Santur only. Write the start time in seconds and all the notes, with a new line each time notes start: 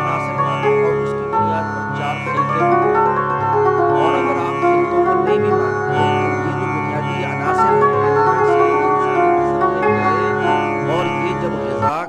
Already playing: F#4 A4 D5
0.38 C#5
0.63 G#4
1.33 A4
2.26 C5
2.37 C#5
2.49 D5
2.60 F4
2.71 F#4
2.82 G#4
2.94 A4
3.06 C5
3.16 C#5
3.30 C5
3.40 A4
3.53 G#4
3.65 F#4
3.78 F4
3.89 D4
4.03 C#4
4.15 C4
4.25 C#4
4.62 F4
4.67 F4
4.72 F4
4.80 F4
4.84 F4
4.90 F4
4.96 F4
5.06 F#4
5.27 G#4
5.51 F#4
5.96 D4
7.46 F#4
7.58 A4
7.69 G#4
7.81 C#5
7.93 C5
8.03 G#4
8.16 A4
8.26 F#4
8.38 G#4
8.48 F4
8.59 F#4
8.72 D4
8.83 F#4
9.15 F4
9.61 F#4
9.82 G#4
10.04 F#4
10.42 F4
10.47 D4
11.82 A4